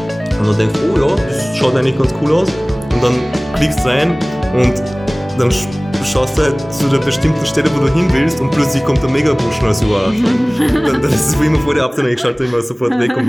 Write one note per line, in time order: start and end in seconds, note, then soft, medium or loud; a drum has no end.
0.00 0.28 A1 medium
0.00 0.31 A2 loud
0.00 0.31 E3 medium
0.00 0.32 A3 medium
0.00 0.32 C#4 medium
0.00 0.11 A4 medium
0.09 0.20 A3 medium
0.09 0.21 C#4 medium
0.09 0.20 E4 medium
0.09 0.19 A4 medium
0.09 0.20 C#5 medium
0.09 closed hi-hat medium
0.20 0.43 A3 soft
0.20 0.43 C#4 soft
0.20 0.41 E4 soft
0.20 0.41 A4 medium
0.20 0.30 D#5 loud
0.31 0.51 A1 loud
0.31 0.75 A2 medium
0.31 0.73 E3 loud
0.31 0.55 A3 loud
0.31 0.53 C#4 loud
0.31 0.52 A4 loud
0.31 0.74 B4 medium
0.31 kick loud
0.31 closed hi-hat loud
0.42 0.52 A3 soft
0.42 0.53 C#4 soft
0.42 0.53 E4 soft
0.42 0.53 A4 soft
0.42 snare soft
0.52 0.73 A1 medium
0.52 0.64 A3 medium
0.52 0.64 C#4 medium
0.52 0.63 E4 medium
0.52 closed hi-hat medium
0.56 0.62 A4 medium
0.63 0.74 A3 soft
0.63 0.74 C#4 soft
0.63 0.75 E4 soft
0.63 0.74 A4 medium
0.74 0.94 A1 medium
0.74 0.96 A2 medium
0.74 0.97 E3 medium
0.74 0.95 A3 medium
0.74 0.96 C#4 medium
0.74 0.97 E4 medium
0.74 0.95 A4 medium
0.74 0.97 A4 medium
0.74 snare loud
0.74 closed hi-hat medium
0.95 1.16 C#2 medium
0.95 1.18 A3 medium
0.95 1.18 C#4 medium
0.95 1.12 E4 medium
0.95 1.19 E4 medium
0.95 1.12 A4 medium
0.95 1.19 A4 medium
0.95 1.16 B4 medium
0.95 1.13 C#5 medium
0.95 kick medium
0.95 closed hi-hat medium
1.07 snare soft
1.17 1.38 A1 loud
1.17 1.29 A2 medium
1.17 1.29 E3 medium
1.17 1.29 A3 medium
1.17 1.29 C#4 medium
1.17 1.82 E4 medium
1.17 1.27 E4 medium
1.17 1.83 A4 medium
1.17 1.26 A4 medium
1.17 1.83 C#5 medium
1.17 1.30 C#5 medium
1.17 kick loud
1.17 closed hi-hat medium
1.28 1.52 A3 soft
1.28 1.51 C#4 soft
1.28 1.50 E4 soft
1.28 1.49 A4 medium
1.28 1.39 C#5 medium
1.38 1.59 A1 medium
1.38 1.60 A3 medium
1.38 1.60 C#4 medium
1.38 1.62 A4 medium
1.38 1.80 D#5 medium
1.38 closed hi-hat medium
1.50 1.61 A3 soft
1.50 1.61 C#4 soft
1.50 1.61 E4 soft
1.50 1.61 A4 soft
1.60 1.81 A1 medium
1.60 1.83 A2 medium
1.60 1.83 E3 medium
1.60 1.80 A3 medium
1.60 1.81 C#4 medium
1.60 1.82 E4 medium
1.60 1.83 A4 medium
1.60 snare loud
1.60 closed hi-hat medium
1.82 2.02 A1 medium
1.82 1.93 A3 medium
1.82 1.93 C#4 medium
1.82 1.92 E4 medium
1.82 1.91 A4 medium
1.82 closed hi-hat medium
1.92 2.16 A3 soft
1.92 2.15 C#4 medium
1.92 2.14 E4 medium
1.92 2.13 A4 medium
2.03 2.24 A1 medium
2.03 2.47 A2 medium
2.03 2.45 E3 medium
2.03 2.26 A3 loud
2.03 2.25 C#4 loud
2.03 2.23 A4 loud
2.03 kick loud
2.03 closed hi-hat medium
2.14 2.24 A3 soft
2.14 2.25 C#4 soft
2.14 2.26 E4 medium
2.14 2.26 A4 medium
2.25 2.46 A1 medium
2.25 2.37 A3 medium
2.25 2.36 C#4 medium
2.25 2.35 E4 medium
2.25 2.34 A4 medium
2.25 closed hi-hat medium
2.35 2.47 A3 medium
2.35 2.48 C#4 medium
2.35 2.48 E4 medium
2.35 2.47 A4 medium
2.47 2.68 A1 medium
2.47 2.69 A2 medium
2.47 2.70 E3 loud
2.47 2.67 A3 medium
2.47 2.67 C#4 loud
2.47 2.69 E4 loud
2.47 2.70 A4 loud
2.47 snare loud
2.47 closed hi-hat loud
2.68 2.89 C#2 medium
2.68 2.80 A3 medium
2.68 2.80 C#4 medium
2.68 2.80 E4 medium
2.68 2.86 E4 medium
2.68 2.86 A4 medium
2.68 2.78 A4 medium
2.68 2.86 C#5 medium
2.68 kick medium
2.68 closed hi-hat medium
2.80 2.89 A3 soft
2.80 2.91 C#4 soft
2.80 2.91 E4 soft
2.80 2.91 A4 medium
2.90 3.31 D2 medium
2.90 3.01 D3 medium
2.90 3.02 A3 medium
2.90 3.02 D4 medium
2.90 3.56 F#4 medium
2.90 3.01 F#4 medium
2.90 3.56 A4 medium
2.90 2.99 A4 medium
2.90 3.56 D5 medium
2.90 kick loud
2.90 crash medium
3.00 3.25 D4 soft
3.00 3.23 F#4 soft
3.00 3.21 A4 medium
3.11 3.33 A3 medium
3.11 3.34 D4 medium
3.11 3.34 F#4 medium
3.11 closed hi-hat medium
3.22 3.34 D4 soft
3.22 3.35 F#4 medium
3.22 3.34 A4 soft
3.33 3.74 D2 medium
3.33 3.56 D3 medium
3.33 3.54 A3 medium
3.33 3.56 D4 medium
3.33 3.57 F#4 medium
3.33 3.57 A4 medium
3.33 3.56 D5 medium
3.33 snare loud
3.33 closed hi-hat medium
3.56 3.67 A3 medium
3.56 3.68 D4 medium
3.56 3.67 F#4 medium
3.56 3.65 A4 medium
3.56 3.77 E5 medium
3.56 closed hi-hat medium
3.67 3.90 D4 soft
3.67 3.89 F#4 soft
3.67 3.87 A4 soft
3.76 3.98 D2 medium
3.76 4.18 D3 medium
3.76 3.99 A3 medium
3.76 3.98 D4 loud
3.76 3.97 F#4 loud
3.76 4.08 F#5 medium
3.76 kick loud
3.76 closed hi-hat loud
3.89 3.99 D4 soft
3.89 4.00 F#4 medium
3.89 4.00 A4 soft
3.99 4.19 D2 medium
3.99 4.10 A3 medium
3.99 4.11 D4 medium
3.99 4.10 F#4 medium
3.99 4.08 A4 medium
3.99 closed hi-hat medium
4.09 4.21 D4 soft
4.09 4.21 F#4 soft
4.09 4.21 A4 soft
4.09 4.43 F#5 loud
4.20 4.40 D2 medium
4.20 4.42 D3 medium
4.20 4.41 A3 medium
4.20 4.42 D4 medium
4.20 4.42 F#4 medium
4.20 4.44 A4 medium
4.20 snare loud
4.20 closed hi-hat loud
4.42 4.62 F#2 medium
4.42 4.63 A3 medium
4.42 4.63 D4 medium
4.42 4.59 F#4 medium
4.42 4.64 F#4 medium
4.42 4.59 A4 medium
4.42 4.65 A4 medium
4.42 4.59 C#5 medium
4.42 4.99 D5 medium
4.42 kick medium
4.42 closed hi-hat medium
4.62 4.84 G1 medium
4.62 5.06 G2 medium
4.62 5.07 D3 medium
4.62 4.75 G3 medium
4.62 4.84 B3 medium
4.62 4.75 D4 medium
4.62 5.29 G4 medium
4.62 4.75 G4 medium
4.62 5.29 B4 medium
4.62 4.73 B4 medium
4.62 5.29 D5 medium
4.62 kick loud
4.62 closed hi-hat medium
4.75 4.98 D4 soft
4.75 4.97 G4 soft
4.75 4.95 B4 medium
4.84 5.06 G1 medium
4.84 5.05 G3 medium
4.84 5.06 B3 medium
4.84 5.07 D4 medium
4.84 5.08 G4 medium
4.84 closed hi-hat medium
4.96 5.07 D4 soft
4.96 5.07 G4 medium
4.96 5.07 B4 medium
4.96 5.25 C#5 medium
5.07 5.27 G1 medium
5.07 5.28 G3 loud
5.07 5.49 B3 medium
5.07 5.29 D4 medium
5.07 5.30 G4 loud
5.07 5.30 B4 medium
5.07 snare loud
5.07 closed hi-hat medium
5.29 5.49 G1 medium
5.29 5.40 G3 medium
5.29 5.40 D4 medium
5.29 5.40 G4 medium
5.29 5.38 B4 medium
5.29 closed hi-hat medium
5.39 5.62 D4 medium
5.39 5.60 G4 medium
5.39 5.59 B4 medium
5.49 5.71 G1 medium
5.49 5.93 G2 medium
5.49 5.94 D3 medium
5.49 5.72 G3 loud
5.49 5.71 B3 medium
5.49 5.71 D4 loud
5.49 5.70 G4 loud
5.49 kick loud
5.49 closed hi-hat medium
5.60 5.71 D4 medium
5.60 5.72 G4 medium
5.60 5.71 B4 medium
5.71 5.92 G1 medium
5.71 5.83 G3 medium
5.71 5.92 B3 medium
5.71 5.83 D4 medium
5.71 5.83 G4 medium
5.71 5.81 B4 medium
5.71 closed hi-hat medium
5.82 5.92 D4 soft
5.82 5.93 G4 medium
5.82 5.93 B4 medium
5.93 6.14 G1 medium
5.93 6.13 G3 loud
5.93 6.14 B3 medium
5.93 6.14 D4 loud
5.93 6.15 G4 loud
5.93 6.16 B4 loud
5.93 snare loud
5.93 closed hi-hat loud
6.14 6.35 G#1 medium
6.14 6.36 G3 medium
6.14 6.36 B3 medium
6.14 6.37 D4 medium
6.14 6.32 G4 medium
6.14 6.37 G4 medium
6.14 6.32 B4 medium
6.14 6.37 B4 medium
6.14 6.32 D5 loud
6.14 kick medium
6.14 closed hi-hat medium
6.26 snare soft
6.36 6.77 A1 loud
6.36 6.47 A2 medium
6.36 6.47 E3 medium
6.36 6.48 A3 medium
6.36 6.47 C#4 medium
6.36 6.47 E4 loud
6.36 7.02 E4 medium
6.36 7.02 A4 medium
6.36 6.45 A4 medium
6.36 7.02 C#5 medium
6.36 kick loud
6.36 closed hi-hat loud
6.46 6.70 A3 soft
6.46 6.68 C#4 medium
6.46 6.67 E4 medium
6.46 6.66 A4 medium
6.56 6.77 A3 medium
6.56 6.78 C#4 medium
6.56 6.80 E4 medium
6.56 closed hi-hat medium
6.68 6.78 A3 medium
6.68 6.79 C#4 medium
6.68 6.78 E4 medium
6.68 6.79 A4 medium
6.78 7.20 A1 medium
6.78 7.01 A2 medium
6.78 7.01 E3 loud
6.78 6.99 A3 medium
6.78 7.00 C#4 loud
6.78 7.01 E4 loud
6.78 7.02 A4 loud
6.78 snare loud
6.78 closed hi-hat loud
7.00 7.12 A3 medium
7.00 7.12 C#4 medium
7.00 7.11 E4 medium
7.00 7.09 A4 medium
7.00 7.12 B4 medium
7.00 closed hi-hat medium
7.11 7.34 A3 soft
7.11 7.33 C#4 soft
7.11 7.33 E4 medium
7.11 7.32 A4 soft
7.11 7.63 C#5 loud
7.22 7.43 A1 loud
7.22 7.66 A2 loud
7.22 7.64 E3 loud
7.22 7.44 A3 loud
7.22 7.43 C#4 loud
7.22 7.42 E4 loud
7.22 kick loud
7.22 closed hi-hat loud
7.33 7.42 A3 soft
7.33 7.43 C#4 medium
7.33 7.44 E4 medium
7.33 7.44 A4 medium
7.33 snare soft
7.43 7.65 A1 medium
7.43 7.55 A3 medium
7.43 7.55 C#4 medium
7.43 7.54 E4 medium
7.43 7.53 A4 medium
7.43 closed hi-hat medium
7.54 7.65 A3 soft
7.54 7.65 C#4 soft
7.54 7.66 E4 soft
7.54 7.66 A4 medium
7.65 7.86 A1 medium
7.65 7.87 A2 medium
7.65 7.88 E3 medium
7.65 7.86 A3 medium
7.65 7.87 C#4 medium
7.65 7.88 E4 medium
7.65 8.07 A4 medium
7.65 7.88 A4 medium
7.65 snare loud
7.65 closed hi-hat loud
7.87 8.08 C#2 medium
7.87 7.98 A3 medium
7.87 7.99 C#4 medium
7.87 8.04 E4 medium
7.87 7.98 E4 medium
7.87 8.04 A4 medium
7.87 7.97 A4 medium
7.87 8.04 B4 medium
7.87 kick medium
7.87 closed hi-hat medium
7.98 8.10 A3 soft
7.98 8.10 C#4 soft
7.98 8.10 E4 soft
7.98 8.09 A4 soft
7.98 snare soft
8.08 8.29 E1 medium
8.08 8.52 E2 medium
8.08 8.52 B2 loud
8.08 8.20 E3 medium
8.08 8.21 G#3 medium
8.08 8.21 B3 medium
8.08 8.74 E4 medium
8.08 8.20 E4 medium
8.08 8.74 G#4 medium
8.08 8.18 G#4 medium
8.08 9.57 B4 medium
8.08 8.75 B4 medium
8.08 kick loud
8.08 closed hi-hat loud
8.20 8.43 B3 soft
8.20 8.42 E4 soft
8.20 8.40 G#4 medium
8.30 8.51 E1 medium
8.30 8.50 E3 medium
8.30 8.51 G#3 medium
8.30 8.52 B3 medium
8.30 8.53 E4 medium
8.30 closed hi-hat medium
8.41 8.52 B3 soft
8.41 8.53 E4 soft
8.41 8.52 G#4 medium
8.52 8.73 E1 medium
8.52 8.74 E3 medium
8.52 8.72 G#3 medium
8.52 8.73 B3 medium
8.52 8.74 E4 medium
8.52 8.75 G#4 medium
8.52 snare loud
8.52 closed hi-hat medium
8.73 8.94 E1 medium
8.73 8.84 G#3 medium
8.73 8.85 B3 medium
8.73 8.85 E4 medium
8.73 8.83 G#4 medium
8.73 closed hi-hat medium
8.84 9.07 B3 medium
8.84 9.06 E4 medium
8.84 9.04 G#4 medium
8.95 9.16 E1 medium
8.95 9.39 E2 medium
8.95 9.39 B2 medium
8.95 9.17 E3 medium
8.95 9.17 G#3 loud
8.95 9.16 B3 medium
8.95 9.15 E4 loud
8.95 kick loud
8.95 closed hi-hat medium
9.05 9.16 B3 soft
9.05 9.17 E4 medium
9.05 9.17 G#4 medium
9.05 snare soft
9.16 9.38 E1 medium
9.16 9.37 E3 medium
9.16 9.28 G#3 medium
9.16 9.28 B3 medium
9.16 9.27 E4 medium
9.16 9.26 G#4 medium
9.16 9.38 E5 medium
9.16 closed hi-hat medium
9.27 9.38 B3 soft
9.27 9.39 E4 medium
9.27 9.39 G#4 medium
9.38 9.59 E1 medium
9.38 9.60 E3 loud
9.38 9.59 G#3 loud
9.38 9.60 B3 loud
9.38 9.61 E4 loud
9.38 9.62 G#4 loud
9.38 9.79 B5 medium
9.38 snare loud
9.38 closed hi-hat medium
9.60 9.81 E1 medium
9.60 9.81 E3 medium
9.60 9.71 G#3 medium
9.60 9.72 B3 medium
9.60 9.77 E4 medium
9.60 9.72 E4 medium
9.60 9.77 G#4 medium
9.60 9.70 G#4 medium
9.60 9.77 B4 medium
9.60 kick medium
9.60 closed hi-hat medium
9.71 9.83 B3 soft
9.71 9.83 E4 soft
9.71 9.82 G#4 soft
9.82 10.02 B1 medium
9.82 10.15 B2 medium
9.82 10.15 F#3 medium
9.82 10.16 B3 medium
9.82 10.15 D#4 medium
9.82 10.14 B4 medium
9.82 kick loud
9.82 crash loud
10.03 10.23 B1 medium
10.03 10.23 B2 medium
10.03 10.23 F#3 medium
10.15 10.25 B3 soft
10.15 10.26 D#4 soft
10.15 10.26 B4 soft
10.25 10.45 B1 medium
10.25 10.47 B2 medium
10.25 10.46 F#3 medium
10.25 10.47 B3 medium
10.25 10.48 D#4 medium
10.25 10.72 B4 medium
10.25 10.48 B4 medium
10.25 snare loud
10.25 closed hi-hat medium
10.47 10.67 B1 medium
10.47 10.67 B2 medium
10.47 10.58 F#3 soft
10.47 10.59 B3 medium
10.47 10.59 D#4 medium
10.47 10.57 B4 medium
10.58 10.70 B3 soft
10.58 10.70 D#4 soft
10.58 10.69 B4 medium
10.68 10.88 D2 medium
10.68 10.80 D3 medium
10.68 10.81 E3 medium
10.68 10.81 A3 medium
10.68 10.81 D4 medium
10.68 10.89 A4 medium
10.68 10.79 A4 medium
10.68 kick loud
10.68 closed hi-hat medium
10.80 10.90 A3 soft
10.80 10.91 D4 soft
10.80 10.91 A4 soft
10.90 11.10 D2 medium
10.90 11.10 D3 medium
10.90 11.01 E3 medium
10.90 11.02 A3 medium
10.90 11.02 D4 medium
10.90 11.01 A4 medium
10.94 11.13 A4 medium
11.02 11.13 A3 soft
11.02 11.13 D4 soft
11.02 11.13 A4 soft
11.12 11.32 D2 medium
11.12 11.35 D3 medium
11.12 11.33 E3 medium
11.12 11.34 A3 medium
11.12 11.35 D4 medium
11.12 11.34 G4 medium
11.12 11.36 A4 medium
11.12 snare loud
11.12 closed hi-hat medium
11.33 11.53 D2 medium
11.33 11.54 D3 medium
11.33 11.55 E3 medium
11.33 11.56 A3 medium
11.33 11.57 D4 medium
11.33 11.56 E4 medium
11.33 kick medium
11.37 11.57 A4 medium
11.55 11.75 E1 medium
11.55 11.75 E2 medium
11.55 11.76 B2 medium
11.55 11.83 E3 medium
11.55 11.83 B3 medium
11.55 11.83 C#4 medium
11.55 11.83 E4 medium
11.55 kick loud
11.55 closed hi-hat medium
11.59 11.83 G#4 medium
11.76 11.83 E1 medium
11.76 11.83 E2 medium
11.76 11.83 B2 medium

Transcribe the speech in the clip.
und dann denkst, oh ja, das schaut eigentlich ganz cool aus und dann klickst rein und dann sch- schaust du halt zu der bestimmten Stelle, wo du hin willst und plötzlich kommt der Megabuschen als Überraschung. dann, dann ist es wie immer vor der Abtörner, ich schalte immer sofort weg und